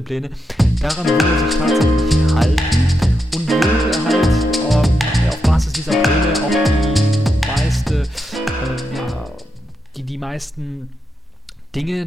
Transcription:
0.60 0.72 A#1 medium
0.60 kick medium
0.60 shaker soft
0.77 shaker soft
0.90 shaker medium
1.05 1.62 A#3 medium
1.05 1.63 D#4 medium
1.05 1.63 G#4 medium
1.05 1.64 C5 medium
1.05 shaker soft
1.20 finger snap medium
1.20 kick medium
1.20 shaker soft
1.38 shaker soft
1.51 shaker medium
1.64 3.43 A#3 medium
1.64 3.44 D#4 medium
1.64 shaker soft
1.68 3.46 G#4 medium
1.68 3.47 C5 medium
1.81 kick loud
1.81 shaker soft
1.98 shaker soft
2.11 2.67 D#2 medium
2.11 shaker medium
2.28 shaker soft
2.41 kick medium
2.41 shaker soft
2.58 finger snap medium
2.58 shaker soft
2.72 2.96 F1 medium
2.72 shaker medium
2.89 shaker soft
3.02 3.15 A#1 medium
3.02 kick medium
3.02 shaker soft
3.19 shaker soft
3.33 shaker medium
3.48 4.05 A#3 medium
3.48 4.06 D#4 medium
3.48 4.06 G#4 medium
3.48 4.07 C5 medium
3.48 shaker soft
3.62 finger snap medium
3.62 kick loud
3.62 shaker soft
3.80 shaker soft
3.93 shaker medium
4.06 5.41 A#3 medium
4.06 5.42 D#4 medium
4.10 5.43 G#4 medium
4.10 5.44 C5 medium
4.10 shaker soft
4.23 4.36 A#1 medium
4.23 kick loud
4.23 shaker soft
4.41 shaker soft
4.54 shaker medium
4.70 5.09 A#1 medium
4.70 shaker soft
4.84 kick loud
4.84 shaker soft
5.01 finger snap medium
5.01 shaker soft
5.14 5.27 A#1 medium
5.14 shaker medium
5.31 shaker soft
5.44 5.57 D#2 medium
5.44 kick loud
5.44 shaker soft
5.62 shaker soft
5.74 shaker medium
5.90 6.47 G#3 medium
5.90 6.48 D#4 medium
5.90 6.48 F4 medium
5.90 6.49 C#5 medium
5.90 shaker soft
6.04 finger snap medium
6.04 kick loud
6.04 shaker soft
6.22 shaker soft
6.35 shaker medium
6.48 7.53 G#3 medium
6.48 7.54 D#4 medium
6.48 shaker soft
6.53 7.55 F4 medium
6.53 7.56 C#5 medium
6.65 kick loud
6.65 shaker soft
6.82 shaker soft
6.96 7.51 G#2 medium
6.96 shaker medium
7.13 shaker soft
7.26 kick loud
7.26 shaker soft
7.43 finger snap medium
7.43 shaker soft
7.56 7.80 B1 medium
7.56 shaker medium
7.74 shaker soft
7.86 8.00 B1 loud
7.86 kick loud
7.86 shaker soft
8.04 shaker soft
8.17 shaker medium
8.32 8.90 A3 medium
8.32 8.90 C#4 medium
8.32 8.91 E4 medium
8.32 8.91 B4 medium
8.32 shaker soft
8.47 finger snap medium
8.47 kick loud
8.47 shaker soft
8.65 shaker soft
8.78 shaker medium
8.91 9.94 A3 medium
8.91 9.96 C#4 medium
8.95 9.97 E4 medium
8.95 9.98 B4 medium
8.95 shaker soft
9.08 9.21 B1 loud
9.08 kick loud
9.08 shaker soft
9.26 shaker soft
9.39 shaker medium
9.55 9.94 B1 medium
9.55 shaker soft
9.68 kick loud
9.68 shaker soft
9.86 finger snap medium
9.86 shaker soft
9.97 10.12 E2 medium
9.97 10.27 A3 medium
9.97 10.27 C#4 medium
9.97 10.28 E4 medium
9.97 10.29 C#5 medium
9.97 shaker medium
10.16 10.26 F#1 medium
10.16 shaker soft

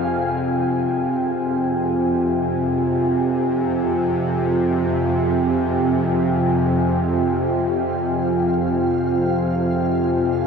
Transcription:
0.00 0.44 F2 medium
0.00 0.44 C3 medium
0.00 10.46 F4 medium
0.00 10.46 C5 medium
0.00 0.46 F5 medium
0.00 10.46 G5 medium
0.00 10.46 G#5 medium
0.45 10.46 F2 medium
0.45 10.46 C3 medium
0.45 10.46 F5 medium

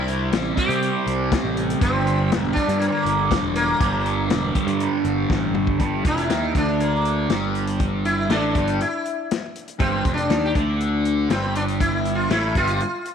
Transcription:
0.00 0.32 C2 loud
0.00 0.55 C3 medium
0.00 0.58 G3 medium
0.00 0.55 C4 medium
0.00 0.58 E4 medium
0.08 closed hi-hat medium
0.32 0.51 A1 medium
0.32 snare loud
0.32 closed hi-hat medium
0.56 1.83 G3 medium
0.56 1.79 C4 medium
0.56 1.53 G4 medium
0.56 kick medium
0.56 closed hi-hat medium
0.60 1.81 C3 medium
0.69 0.89 C3 loud
0.69 closed hi-hat medium
0.82 closed hi-hat medium
1.07 1.36 C2 medium
1.07 closed hi-hat medium
1.32 kick medium
1.32 snare loud
1.32 closed hi-hat medium
1.43 1.73 A1 medium
1.57 closed hi-hat medium
1.70 closed hi-hat medium
1.80 2.31 G1 loud
1.80 2.58 G2 medium
1.80 2.55 D3 medium
1.80 2.55 G3 medium
1.80 2.38 C4 medium
1.80 kick loud
1.80 closed hi-hat medium
2.07 closed hi-hat medium
2.31 2.51 E1 medium
2.31 snare loud
2.31 closed hi-hat medium
2.38 2.53 A#3 medium
2.53 3.82 G3 medium
2.53 2.79 D4 loud
2.53 kick medium
2.53 closed hi-hat medium
2.57 3.78 G2 medium
2.57 3.80 D3 medium
2.68 2.88 G2 loud
2.68 closed hi-hat medium
2.79 2.87 A#3 medium
2.79 closed hi-hat medium
2.88 2.92 C4 medium
2.92 3.27 A#3 medium
3.05 3.35 G1 medium
3.05 closed hi-hat medium
3.31 kick medium
3.31 snare loud
3.31 closed hi-hat medium
3.43 3.72 E1 medium
3.55 5.26 A#3 loud
3.55 snare soft
3.55 closed hi-hat medium
3.79 4.30 G1 loud
3.79 4.53 G2 medium
3.79 4.54 D3 medium
3.79 kick loud
3.79 closed hi-hat medium
3.83 4.53 G3 medium
4.06 closed hi-hat medium
4.30 4.50 E1 medium
4.30 snare loud
4.30 closed hi-hat medium
4.54 5.78 G2 medium
4.54 5.79 D3 medium
4.54 5.78 G3 medium
4.54 kick medium
4.54 closed hi-hat medium
4.67 4.87 G2 medium
4.67 closed hi-hat medium
4.80 closed hi-hat medium
5.04 5.24 G1 medium
5.04 closed hi-hat medium
5.30 5.52 A1 medium
5.30 kick medium
5.30 snare medium
5.54 5.77 G1 medium
5.54 mid tom medium
5.67 kick medium
5.79 6.03 G1 medium
5.79 6.04 G2 medium
5.79 6.04 G3 medium
5.79 kick loud
5.79 closed hi-hat medium
6.05 6.28 F1 medium
6.05 6.29 F2 medium
6.05 6.29 F3 medium
6.05 6.57 E4 loud
6.05 kick loud
6.05 closed hi-hat medium
6.17 closed hi-hat medium
6.29 6.53 D#2 medium
6.29 6.54 D#3 medium
6.29 6.54 D#4 loud
6.29 snare loud
6.29 closed hi-hat medium
6.54 7.26 D2 medium
6.54 7.29 D3 medium
6.54 7.29 D4 loud
6.54 6.80 D4 medium
6.54 kick loud
6.54 closed hi-hat medium
6.80 7.27 A#3 medium
6.80 closed hi-hat medium
7.05 closed hi-hat medium
7.29 8.26 G1 medium
7.29 8.29 G2 medium
7.29 8.30 G3 medium
7.29 snare loud
7.29 closed hi-hat medium
7.55 closed hi-hat medium
7.67 closed hi-hat medium
7.80 kick loud
7.80 closed hi-hat medium
8.05 8.30 E4 loud
8.05 closed hi-hat medium
8.29 8.53 A1 medium
8.29 8.54 A2 loud
8.29 8.54 A3 loud
8.29 8.77 D4 medium
8.29 snare loud
8.29 closed hi-hat medium
8.55 8.78 G1 loud
8.55 8.79 G2 medium
8.55 8.80 G3 medium
8.55 kick loud
8.55 closed hi-hat medium
8.67 closed hi-hat medium
8.81 9.27 E4 medium
8.81 closed hi-hat medium
9.05 closed hi-hat medium
9.31 snare loud
9.31 closed hi-hat medium
9.55 closed hi-hat medium
9.68 closed hi-hat medium
9.79 10.03 G1 medium
9.79 10.04 G2 medium
9.79 10.04 G3 medium
9.79 10.13 C4 medium
9.79 kick loud
9.79 closed hi-hat medium
10.05 10.28 F1 medium
10.05 10.29 F2 medium
10.05 10.30 F3 loud
10.05 kick loud
10.05 closed hi-hat medium
10.14 10.48 D4 medium
10.14 closed hi-hat medium
10.30 10.53 D#2 medium
10.30 10.54 D#3 medium
10.30 10.55 D#4 loud
10.30 snare loud
10.30 closed hi-hat medium
10.45 10.52 G4 medium
10.55 11.26 D2 medium
10.55 11.29 D3 medium
10.55 11.30 D4 loud
10.55 kick loud
10.55 closed hi-hat medium
10.80 closed hi-hat medium
11.05 closed hi-hat medium
11.29 12.26 G1 medium
11.29 12.29 G2 medium
11.29 12.30 G3 loud
11.29 11.54 C4 medium
11.29 snare loud
11.29 closed hi-hat medium
11.55 11.63 D4 medium
11.55 closed hi-hat medium
11.68 closed hi-hat medium
11.80 12.15 E4 medium
11.80 kick loud
11.80 closed hi-hat medium
12.05 closed hi-hat medium
12.15 12.32 F4 medium
12.30 12.53 A1 medium
12.30 12.55 A2 medium
12.30 12.55 A3 loud
12.30 12.57 E4 medium
12.30 snare loud
12.30 closed hi-hat medium
12.55 12.79 G1 medium
12.55 12.80 G2 medium
12.55 12.80 G3 loud
12.55 13.15 F4 medium
12.55 kick medium
12.55 closed hi-hat medium
12.67 closed hi-hat medium
12.80 closed hi-hat medium
13.05 closed hi-hat medium

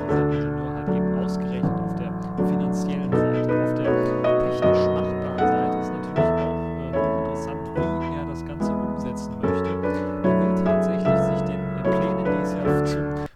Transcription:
0.00 0.12 E2 soft
0.00 0.13 A3 soft
0.00 0.11 D4 medium
0.00 0.13 E4 soft
0.00 0.12 G#4 medium
0.00 0.09 A4 medium
0.00 0.11 B4 medium
0.00 0.13 C#5 medium
0.00 0.13 E5 medium
0.09 3.09 D2 soft
0.09 0.86 D4 soft
0.09 2.34 A4 medium
0.87 1.48 F#3 soft
0.87 1.48 A3 soft
0.87 1.49 D4 soft
1.63 3.09 A1 soft
2.38 2.98 F#3 soft
2.38 2.98 A3 soft
2.38 2.99 D4 soft
3.12 6.12 B2 medium
3.12 3.48 D#4 medium
3.12 3.51 A4 medium
3.49 3.85 D#4 medium
3.49 3.88 B4 medium
3.84 4.49 A3 soft
3.84 4.49 B3 soft
3.84 4.49 D#4 soft
3.84 4.22 F#4 soft
3.84 4.25 C#5 medium
4.24 4.62 F#4 medium
4.24 4.61 D#5 medium
4.62 6.13 F#2 soft
4.62 5.37 F#4 medium
4.62 5.42 D#5 medium
5.38 6.02 A3 soft
5.38 6.02 B3 soft
5.38 6.03 D#4 soft
5.38 6.13 A4 medium
5.38 6.18 F#5 medium
6.16 7.74 E2 soft
6.16 6.92 A4 medium
6.16 6.98 E5 medium
6.93 7.61 A3 soft
6.93 7.61 C#4 soft
6.93 7.73 E4 soft
6.93 7.79 C#5 medium
7.75 9.39 E2 soft
7.75 8.59 E4 soft
7.75 8.97 B4 medium
8.60 9.26 G#3 soft
8.60 9.27 B3 soft
8.60 9.27 E4 soft
9.43 12.62 F#2 soft
9.43 9.81 C#4 soft
9.43 9.85 A4 medium
9.83 10.22 D4 soft
9.83 10.21 B4 medium
10.24 10.89 F#3 soft
10.24 10.90 A3 soft
10.24 10.63 E4 soft
10.24 10.66 C#5 medium
10.66 11.04 G#4 medium
10.66 11.03 E5 medium
11.05 12.62 C#2 soft
11.05 11.82 A4 medium
11.05 11.88 E5 medium
11.85 12.50 F#3 soft
11.85 12.50 A3 soft
11.85 12.23 E4 medium
11.85 12.26 C#5 medium
12.25 12.64 D4 soft
12.25 12.67 B4 medium
12.65 13.26 D2 medium
12.65 13.26 D4 soft
12.65 13.26 A4 medium

